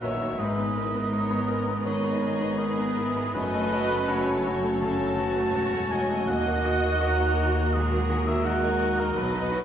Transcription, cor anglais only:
0.01 0.41 E5 medium
0.39 1.85 D#5 medium
1.85 2.60 C#5 medium
2.58 3.33 D#5 medium
3.34 4.51 B4 loud
4.81 5.93 A5 medium
5.91 6.27 G#5 loud
6.27 7.75 F#5 loud
7.73 8.29 D#5 medium
8.27 8.47 E5 medium
8.46 9.01 F#5 medium
9.00 9.16 A#4 medium
9.17 9.64 B4 loud

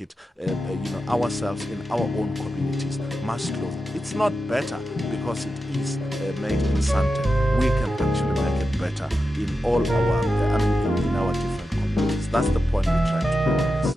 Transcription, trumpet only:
6.89 7.27 C#5 medium
7.26 7.88 C5 medium
7.87 7.99 G#4 medium
7.99 8.57 G#4 medium
9.89 10.29 A#4 medium
10.27 10.90 G#4 loud
10.89 11.00 F4 medium
11.02 11.58 F4 medium
12.87 13.21 E5 medium
13.24 13.88 D#5 medium
13.87 13.94 B4 medium

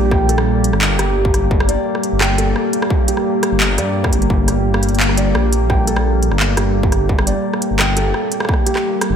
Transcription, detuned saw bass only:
0.00 0.72 A#1 medium
0.73 0.98 G1 loud
0.99 1.15 G1 loud
1.16 1.76 G1 medium
2.12 2.55 G1 loud
3.52 3.79 G1 loud
3.78 4.14 G2 medium
4.13 4.29 G1 loud
4.30 4.90 G1 loud
4.91 5.34 G1 medium
5.35 6.30 A#1 medium
6.31 6.56 G1 loud
6.57 6.73 G1 loud
6.74 7.34 G1 medium
7.71 8.13 G1 loud
9.10 9.16 G1 loud

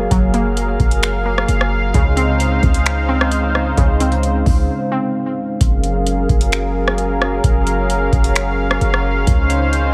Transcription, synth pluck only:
0.00 0.33 A#3 medium
0.11 1.48 F#3 loud
0.34 1.24 A#3 medium
1.26 1.94 A#3 medium
1.95 3.32 C#3 loud
2.17 3.07 C4 medium
3.09 3.99 C4 medium
3.78 5.15 C#3 loud
4.01 4.91 C4 medium
4.92 5.61 C4 medium

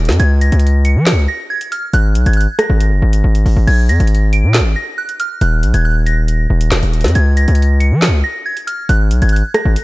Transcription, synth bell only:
0.00 0.15 A#6 medium
0.20 0.39 G#6 loud
0.41 0.82 A#6 medium
0.85 1.26 C#7 medium
1.28 1.48 A#6 medium
1.50 1.70 G#6 loud
1.72 1.92 F6 medium
1.94 2.24 F#6 loud
2.26 2.36 G#6 medium
2.37 2.57 F#6 medium
2.59 3.63 A#6 medium
3.67 3.87 G#6 loud
3.89 4.30 A#6 medium
4.33 4.74 D7 medium
4.76 4.96 A#6 medium
4.98 5.18 F#6 medium
5.20 5.39 F6 medium
5.42 5.72 F#6 loud
5.74 5.84 G#6 medium
5.85 6.05 F#6 medium
6.06 7.11 A#6 medium
7.15 7.35 G#6 loud
7.37 7.78 A#6 medium
7.80 8.21 C#7 medium
8.24 8.44 A#6 medium
8.46 8.65 G#6 medium
8.67 8.87 F6 medium
8.89 9.20 F#6 loud
9.22 9.32 G#6 medium
9.33 9.52 F#6 medium
9.54 9.83 A#6 medium

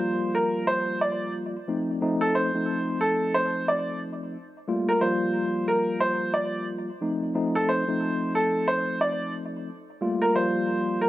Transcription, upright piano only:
0.00 0.31 C5 medium
0.35 0.65 A#4 medium
0.67 0.98 C5 medium
1.01 1.31 D5 medium
2.21 2.33 A4 medium
2.35 2.98 C5 medium
3.01 3.31 A4 medium
3.34 3.65 C5 medium
3.68 3.98 D5 medium
4.89 5.00 A#4 medium
5.01 5.64 C5 medium
5.68 5.98 A#4 medium
6.00 6.31 C5 medium
6.34 6.64 D5 medium
7.55 7.67 A4 medium
7.69 8.31 C5 medium
8.35 8.65 A4 medium
8.68 8.98 C5 medium
9.01 9.31 D5 medium
10.22 10.34 A#4 medium
10.36 10.98 C5 medium
11.01 11.08 A#4 medium

